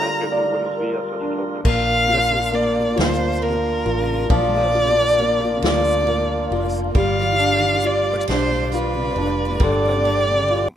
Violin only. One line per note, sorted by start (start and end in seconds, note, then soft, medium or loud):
0.00 0.77 A#5 loud
1.67 2.56 F5 loud
2.55 3.00 D5 medium
2.99 3.44 C5 loud
3.43 4.31 A#4 loud
4.32 5.59 D5 loud
5.65 6.59 D5 loud
6.97 7.88 F5 loud
7.87 8.29 D5 loud
8.30 8.70 C5 loud
8.76 9.64 B4 loud
9.63 10.69 D5 loud